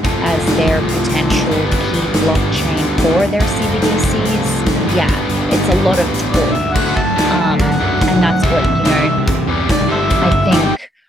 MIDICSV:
0, 0, Header, 1, 5, 480
1, 0, Start_track
1, 0, Tempo, 419580
1, 57, Time_signature, 4, 2, 24, 8
1, 12324, End_track
2, 0, Start_track
2, 0, Title_t, "Harmonica"
2, 0, Program_c, 0, 22
2, 7226, Note_on_c, 0, 74, 80
2, 7461, Note_on_c, 0, 76, 86
2, 7478, Note_off_c, 0, 74, 0
2, 7702, Note_on_c, 0, 78, 98
2, 7719, Note_off_c, 0, 76, 0
2, 7953, Note_off_c, 0, 78, 0
2, 7959, Note_on_c, 0, 76, 72
2, 7959, Note_on_c, 0, 78, 72
2, 7959, Note_on_c, 0, 81, 104
2, 8030, Note_off_c, 0, 76, 0
2, 8032, Note_off_c, 0, 78, 0
2, 8415, Note_off_c, 0, 81, 0
2, 8472, Note_on_c, 0, 81, 93
2, 8577, Note_off_c, 0, 81, 0
2, 8708, Note_on_c, 0, 70, 66
2, 8708, Note_on_c, 0, 74, 66
2, 8708, Note_on_c, 0, 78, 94
2, 8793, Note_off_c, 0, 70, 0
2, 8806, Note_off_c, 0, 74, 0
2, 9645, Note_on_c, 0, 76, 90
2, 9662, Note_off_c, 0, 78, 0
2, 10611, Note_off_c, 0, 76, 0
2, 11106, Note_on_c, 0, 74, 86
2, 11325, Note_off_c, 0, 74, 0
2, 11342, Note_on_c, 0, 69, 65
2, 11342, Note_on_c, 0, 72, 65
2, 11342, Note_on_c, 0, 76, 93
2, 11428, Note_off_c, 0, 69, 0
2, 11434, Note_off_c, 0, 72, 0
2, 12034, Note_on_c, 0, 79, 98
2, 12051, Note_off_c, 0, 76, 0
2, 12324, Note_off_c, 0, 79, 0
2, 12324, End_track
3, 0, Start_track
3, 0, Title_t, "Overdriven electric guitar"
3, 0, Program_c, 1, 29
3, 40, Note_on_c, 1, 53, 70
3, 49, Note_on_c, 1, 57, 70
3, 60, Note_on_c, 1, 60, 71
3, 60, Note_on_c, 1, 65, 79
3, 68, Note_on_c, 1, 69, 74
3, 1716, Note_off_c, 1, 53, 0
3, 1721, Note_off_c, 1, 57, 0
3, 1726, Note_off_c, 1, 60, 0
3, 1726, Note_off_c, 1, 65, 0
3, 1730, Note_off_c, 1, 69, 0
3, 1730, Note_on_c, 1, 55, 74
3, 1736, Note_on_c, 1, 62, 80
3, 1748, Note_on_c, 1, 59, 90
3, 1757, Note_on_c, 1, 71, 98
3, 3642, Note_off_c, 1, 55, 0
3, 3644, Note_off_c, 1, 62, 0
3, 3651, Note_off_c, 1, 59, 0
3, 3655, Note_off_c, 1, 71, 0
3, 3884, Note_on_c, 1, 53, 77
3, 3892, Note_on_c, 1, 57, 73
3, 3905, Note_on_c, 1, 60, 75
3, 3906, Note_on_c, 1, 65, 80
3, 3913, Note_on_c, 1, 69, 81
3, 5558, Note_off_c, 1, 53, 0
3, 5562, Note_off_c, 1, 57, 0
3, 5567, Note_on_c, 1, 55, 87
3, 5569, Note_off_c, 1, 60, 0
3, 5569, Note_off_c, 1, 65, 0
3, 5573, Note_off_c, 1, 69, 0
3, 5584, Note_on_c, 1, 62, 82
3, 5589, Note_on_c, 1, 59, 95
3, 5595, Note_on_c, 1, 71, 87
3, 7479, Note_off_c, 1, 55, 0
3, 7487, Note_off_c, 1, 62, 0
3, 7490, Note_off_c, 1, 59, 0
3, 7493, Note_off_c, 1, 71, 0
3, 7714, Note_on_c, 1, 50, 73
3, 7729, Note_on_c, 1, 54, 86
3, 7731, Note_on_c, 1, 57, 85
3, 7953, Note_off_c, 1, 50, 0
3, 7957, Note_off_c, 1, 54, 0
3, 7961, Note_off_c, 1, 57, 0
3, 7970, Note_on_c, 1, 54, 67
3, 7973, Note_on_c, 1, 50, 60
3, 8178, Note_off_c, 1, 50, 0
3, 8181, Note_off_c, 1, 54, 0
3, 8192, Note_on_c, 1, 50, 78
3, 8195, Note_on_c, 1, 54, 81
3, 8195, Note_on_c, 1, 57, 92
3, 8412, Note_off_c, 1, 50, 0
3, 8422, Note_off_c, 1, 54, 0
3, 8426, Note_on_c, 1, 50, 67
3, 8433, Note_off_c, 1, 57, 0
3, 8436, Note_on_c, 1, 54, 70
3, 8659, Note_off_c, 1, 50, 0
3, 8664, Note_off_c, 1, 54, 0
3, 8687, Note_on_c, 1, 50, 68
3, 8689, Note_on_c, 1, 54, 69
3, 8903, Note_off_c, 1, 50, 0
3, 8910, Note_off_c, 1, 54, 0
3, 8916, Note_on_c, 1, 50, 90
3, 8929, Note_on_c, 1, 54, 94
3, 8934, Note_on_c, 1, 57, 99
3, 9153, Note_off_c, 1, 50, 0
3, 9153, Note_off_c, 1, 54, 0
3, 9162, Note_off_c, 1, 57, 0
3, 9166, Note_on_c, 1, 50, 71
3, 9166, Note_on_c, 1, 54, 69
3, 9381, Note_off_c, 1, 50, 0
3, 9383, Note_off_c, 1, 54, 0
3, 9394, Note_on_c, 1, 50, 61
3, 9397, Note_on_c, 1, 54, 76
3, 9623, Note_off_c, 1, 50, 0
3, 9624, Note_off_c, 1, 54, 0
3, 9634, Note_on_c, 1, 48, 81
3, 9637, Note_on_c, 1, 52, 75
3, 9649, Note_on_c, 1, 55, 88
3, 9869, Note_off_c, 1, 48, 0
3, 9873, Note_off_c, 1, 52, 0
3, 9879, Note_off_c, 1, 55, 0
3, 9883, Note_on_c, 1, 48, 63
3, 9889, Note_on_c, 1, 52, 72
3, 10095, Note_off_c, 1, 48, 0
3, 10104, Note_off_c, 1, 52, 0
3, 10109, Note_on_c, 1, 48, 87
3, 10118, Note_on_c, 1, 52, 90
3, 10121, Note_on_c, 1, 55, 92
3, 10339, Note_off_c, 1, 48, 0
3, 10346, Note_off_c, 1, 52, 0
3, 10352, Note_on_c, 1, 48, 66
3, 10355, Note_off_c, 1, 55, 0
3, 10359, Note_on_c, 1, 52, 70
3, 10581, Note_off_c, 1, 48, 0
3, 10585, Note_off_c, 1, 52, 0
3, 10607, Note_on_c, 1, 48, 73
3, 10615, Note_on_c, 1, 52, 79
3, 10826, Note_off_c, 1, 48, 0
3, 10832, Note_off_c, 1, 52, 0
3, 10839, Note_on_c, 1, 48, 91
3, 10851, Note_on_c, 1, 52, 95
3, 10858, Note_on_c, 1, 55, 95
3, 11074, Note_off_c, 1, 48, 0
3, 11075, Note_off_c, 1, 52, 0
3, 11083, Note_off_c, 1, 55, 0
3, 11087, Note_on_c, 1, 48, 76
3, 11088, Note_on_c, 1, 52, 78
3, 11305, Note_off_c, 1, 48, 0
3, 11306, Note_on_c, 1, 43, 93
3, 11309, Note_off_c, 1, 52, 0
3, 11309, Note_on_c, 1, 50, 84
3, 11313, Note_on_c, 1, 55, 101
3, 11542, Note_off_c, 1, 43, 0
3, 11543, Note_off_c, 1, 50, 0
3, 11548, Note_off_c, 1, 55, 0
3, 11556, Note_on_c, 1, 43, 75
3, 11557, Note_on_c, 1, 50, 94
3, 11562, Note_on_c, 1, 55, 96
3, 11786, Note_off_c, 1, 50, 0
3, 11787, Note_off_c, 1, 43, 0
3, 11795, Note_off_c, 1, 55, 0
3, 11800, Note_on_c, 1, 50, 70
3, 11801, Note_on_c, 1, 43, 68
3, 12008, Note_off_c, 1, 43, 0
3, 12021, Note_off_c, 1, 50, 0
3, 12022, Note_on_c, 1, 43, 82
3, 12035, Note_on_c, 1, 50, 81
3, 12041, Note_on_c, 1, 55, 82
3, 12244, Note_off_c, 1, 43, 0
3, 12252, Note_off_c, 1, 50, 0
3, 12257, Note_on_c, 1, 43, 63
3, 12266, Note_on_c, 1, 50, 78
3, 12274, Note_off_c, 1, 55, 0
3, 12324, Note_off_c, 1, 43, 0
3, 12324, Note_off_c, 1, 50, 0
3, 12324, End_track
4, 0, Start_track
4, 0, Title_t, "Picked electric bass"
4, 0, Program_c, 2, 34
4, 60, Note_on_c, 2, 29, 96
4, 154, Note_off_c, 2, 29, 0
4, 298, Note_on_c, 2, 29, 72
4, 488, Note_off_c, 2, 29, 0
4, 531, Note_on_c, 2, 29, 79
4, 1012, Note_off_c, 2, 29, 0
4, 1012, Note_on_c, 2, 36, 83
4, 1205, Note_off_c, 2, 36, 0
4, 1250, Note_on_c, 2, 36, 79
4, 1634, Note_off_c, 2, 36, 0
4, 1729, Note_on_c, 2, 31, 80
4, 2114, Note_off_c, 2, 31, 0
4, 2212, Note_on_c, 2, 31, 76
4, 2405, Note_off_c, 2, 31, 0
4, 2447, Note_on_c, 2, 31, 86
4, 2933, Note_off_c, 2, 31, 0
4, 2933, Note_on_c, 2, 38, 81
4, 3126, Note_off_c, 2, 38, 0
4, 3172, Note_on_c, 2, 38, 81
4, 3746, Note_off_c, 2, 38, 0
4, 3895, Note_on_c, 2, 29, 90
4, 3992, Note_off_c, 2, 29, 0
4, 4143, Note_on_c, 2, 29, 79
4, 4332, Note_off_c, 2, 29, 0
4, 4379, Note_on_c, 2, 29, 83
4, 4853, Note_off_c, 2, 29, 0
4, 4853, Note_on_c, 2, 36, 76
4, 5046, Note_off_c, 2, 36, 0
4, 5088, Note_on_c, 2, 36, 77
4, 5473, Note_off_c, 2, 36, 0
4, 5578, Note_on_c, 2, 31, 89
4, 5959, Note_off_c, 2, 31, 0
4, 6058, Note_on_c, 2, 31, 77
4, 6249, Note_off_c, 2, 31, 0
4, 6293, Note_on_c, 2, 31, 79
4, 6773, Note_off_c, 2, 31, 0
4, 6773, Note_on_c, 2, 38, 79
4, 6966, Note_off_c, 2, 38, 0
4, 7012, Note_on_c, 2, 33, 79
4, 7232, Note_off_c, 2, 33, 0
4, 7259, Note_on_c, 2, 35, 83
4, 7476, Note_off_c, 2, 35, 0
4, 7493, Note_on_c, 2, 38, 76
4, 7713, Note_off_c, 2, 38, 0
4, 7731, Note_on_c, 2, 38, 84
4, 7925, Note_off_c, 2, 38, 0
4, 8222, Note_on_c, 2, 38, 85
4, 8411, Note_off_c, 2, 38, 0
4, 8581, Note_on_c, 2, 50, 80
4, 8866, Note_off_c, 2, 50, 0
4, 8945, Note_on_c, 2, 42, 89
4, 9133, Note_off_c, 2, 42, 0
4, 9300, Note_on_c, 2, 35, 83
4, 9489, Note_off_c, 2, 35, 0
4, 9654, Note_on_c, 2, 36, 91
4, 9846, Note_off_c, 2, 36, 0
4, 10136, Note_on_c, 2, 36, 81
4, 10327, Note_off_c, 2, 36, 0
4, 10500, Note_on_c, 2, 48, 89
4, 10784, Note_off_c, 2, 48, 0
4, 10846, Note_on_c, 2, 40, 92
4, 11041, Note_off_c, 2, 40, 0
4, 11217, Note_on_c, 2, 36, 87
4, 11312, Note_off_c, 2, 36, 0
4, 11333, Note_on_c, 2, 31, 83
4, 11904, Note_off_c, 2, 31, 0
4, 12054, Note_on_c, 2, 31, 89
4, 12245, Note_off_c, 2, 31, 0
4, 12324, End_track
5, 0, Start_track
5, 0, Title_t, "Drums"
5, 49, Note_on_c, 9, 42, 66
5, 53, Note_on_c, 9, 36, 91
5, 163, Note_off_c, 9, 42, 0
5, 167, Note_off_c, 9, 36, 0
5, 297, Note_on_c, 9, 42, 54
5, 411, Note_off_c, 9, 42, 0
5, 536, Note_on_c, 9, 42, 65
5, 545, Note_on_c, 9, 38, 93
5, 650, Note_off_c, 9, 42, 0
5, 660, Note_off_c, 9, 38, 0
5, 772, Note_on_c, 9, 42, 50
5, 774, Note_on_c, 9, 36, 78
5, 886, Note_off_c, 9, 42, 0
5, 888, Note_off_c, 9, 36, 0
5, 1013, Note_on_c, 9, 42, 67
5, 1128, Note_off_c, 9, 42, 0
5, 1248, Note_on_c, 9, 42, 55
5, 1363, Note_off_c, 9, 42, 0
5, 1492, Note_on_c, 9, 36, 70
5, 1492, Note_on_c, 9, 42, 72
5, 1502, Note_on_c, 9, 38, 93
5, 1606, Note_off_c, 9, 36, 0
5, 1607, Note_off_c, 9, 42, 0
5, 1616, Note_off_c, 9, 38, 0
5, 1729, Note_on_c, 9, 42, 52
5, 1844, Note_off_c, 9, 42, 0
5, 1960, Note_on_c, 9, 42, 73
5, 1970, Note_on_c, 9, 36, 89
5, 2074, Note_off_c, 9, 42, 0
5, 2085, Note_off_c, 9, 36, 0
5, 2213, Note_on_c, 9, 42, 60
5, 2328, Note_off_c, 9, 42, 0
5, 2446, Note_on_c, 9, 42, 77
5, 2455, Note_on_c, 9, 38, 93
5, 2560, Note_off_c, 9, 42, 0
5, 2569, Note_off_c, 9, 38, 0
5, 2687, Note_on_c, 9, 42, 54
5, 2693, Note_on_c, 9, 36, 75
5, 2801, Note_off_c, 9, 42, 0
5, 2808, Note_off_c, 9, 36, 0
5, 2929, Note_on_c, 9, 42, 77
5, 3043, Note_off_c, 9, 42, 0
5, 3170, Note_on_c, 9, 42, 60
5, 3284, Note_off_c, 9, 42, 0
5, 3408, Note_on_c, 9, 42, 73
5, 3411, Note_on_c, 9, 36, 72
5, 3417, Note_on_c, 9, 38, 89
5, 3522, Note_off_c, 9, 42, 0
5, 3525, Note_off_c, 9, 36, 0
5, 3531, Note_off_c, 9, 38, 0
5, 3657, Note_on_c, 9, 42, 54
5, 3771, Note_off_c, 9, 42, 0
5, 3894, Note_on_c, 9, 42, 72
5, 3896, Note_on_c, 9, 36, 94
5, 4008, Note_off_c, 9, 42, 0
5, 4010, Note_off_c, 9, 36, 0
5, 4136, Note_on_c, 9, 42, 57
5, 4251, Note_off_c, 9, 42, 0
5, 4367, Note_on_c, 9, 42, 73
5, 4376, Note_on_c, 9, 38, 93
5, 4481, Note_off_c, 9, 42, 0
5, 4491, Note_off_c, 9, 38, 0
5, 4618, Note_on_c, 9, 36, 76
5, 4620, Note_on_c, 9, 42, 53
5, 4732, Note_off_c, 9, 36, 0
5, 4734, Note_off_c, 9, 42, 0
5, 4865, Note_on_c, 9, 42, 70
5, 4979, Note_off_c, 9, 42, 0
5, 5098, Note_on_c, 9, 42, 53
5, 5212, Note_off_c, 9, 42, 0
5, 5333, Note_on_c, 9, 42, 70
5, 5339, Note_on_c, 9, 36, 71
5, 5342, Note_on_c, 9, 38, 104
5, 5448, Note_off_c, 9, 42, 0
5, 5454, Note_off_c, 9, 36, 0
5, 5457, Note_off_c, 9, 38, 0
5, 5590, Note_on_c, 9, 42, 54
5, 5704, Note_off_c, 9, 42, 0
5, 5820, Note_on_c, 9, 36, 100
5, 5821, Note_on_c, 9, 42, 72
5, 5934, Note_off_c, 9, 36, 0
5, 5935, Note_off_c, 9, 42, 0
5, 6055, Note_on_c, 9, 42, 55
5, 6170, Note_off_c, 9, 42, 0
5, 6303, Note_on_c, 9, 42, 77
5, 6312, Note_on_c, 9, 38, 99
5, 6417, Note_off_c, 9, 42, 0
5, 6426, Note_off_c, 9, 38, 0
5, 6540, Note_on_c, 9, 36, 78
5, 6543, Note_on_c, 9, 42, 58
5, 6655, Note_off_c, 9, 36, 0
5, 6658, Note_off_c, 9, 42, 0
5, 6786, Note_on_c, 9, 42, 86
5, 6901, Note_off_c, 9, 42, 0
5, 7023, Note_on_c, 9, 42, 57
5, 7137, Note_off_c, 9, 42, 0
5, 7248, Note_on_c, 9, 42, 75
5, 7254, Note_on_c, 9, 36, 82
5, 7258, Note_on_c, 9, 38, 97
5, 7363, Note_off_c, 9, 42, 0
5, 7368, Note_off_c, 9, 36, 0
5, 7372, Note_off_c, 9, 38, 0
5, 7490, Note_on_c, 9, 42, 55
5, 7604, Note_off_c, 9, 42, 0
5, 7727, Note_on_c, 9, 49, 96
5, 7730, Note_on_c, 9, 36, 91
5, 7842, Note_off_c, 9, 49, 0
5, 7844, Note_off_c, 9, 36, 0
5, 7972, Note_on_c, 9, 36, 72
5, 8086, Note_off_c, 9, 36, 0
5, 8216, Note_on_c, 9, 42, 60
5, 8225, Note_on_c, 9, 38, 100
5, 8330, Note_off_c, 9, 42, 0
5, 8339, Note_off_c, 9, 38, 0
5, 8685, Note_on_c, 9, 42, 58
5, 8689, Note_on_c, 9, 36, 104
5, 8800, Note_off_c, 9, 42, 0
5, 8804, Note_off_c, 9, 36, 0
5, 8815, Note_on_c, 9, 38, 30
5, 8929, Note_off_c, 9, 38, 0
5, 9167, Note_on_c, 9, 42, 56
5, 9169, Note_on_c, 9, 36, 79
5, 9176, Note_on_c, 9, 38, 92
5, 9282, Note_off_c, 9, 42, 0
5, 9283, Note_off_c, 9, 36, 0
5, 9291, Note_off_c, 9, 38, 0
5, 9650, Note_on_c, 9, 36, 104
5, 9651, Note_on_c, 9, 42, 62
5, 9765, Note_off_c, 9, 36, 0
5, 9765, Note_off_c, 9, 42, 0
5, 9891, Note_on_c, 9, 36, 74
5, 10005, Note_off_c, 9, 36, 0
5, 10123, Note_on_c, 9, 42, 64
5, 10132, Note_on_c, 9, 38, 103
5, 10237, Note_off_c, 9, 42, 0
5, 10246, Note_off_c, 9, 38, 0
5, 10611, Note_on_c, 9, 36, 111
5, 10617, Note_on_c, 9, 42, 65
5, 10726, Note_off_c, 9, 36, 0
5, 10731, Note_off_c, 9, 42, 0
5, 11090, Note_on_c, 9, 36, 81
5, 11091, Note_on_c, 9, 42, 64
5, 11100, Note_on_c, 9, 38, 98
5, 11205, Note_off_c, 9, 36, 0
5, 11205, Note_off_c, 9, 42, 0
5, 11215, Note_off_c, 9, 38, 0
5, 11557, Note_on_c, 9, 42, 60
5, 11566, Note_on_c, 9, 36, 96
5, 11671, Note_off_c, 9, 42, 0
5, 11680, Note_off_c, 9, 36, 0
5, 11803, Note_on_c, 9, 36, 77
5, 11917, Note_off_c, 9, 36, 0
5, 12033, Note_on_c, 9, 42, 60
5, 12042, Note_on_c, 9, 38, 99
5, 12147, Note_off_c, 9, 42, 0
5, 12157, Note_off_c, 9, 38, 0
5, 12324, End_track
0, 0, End_of_file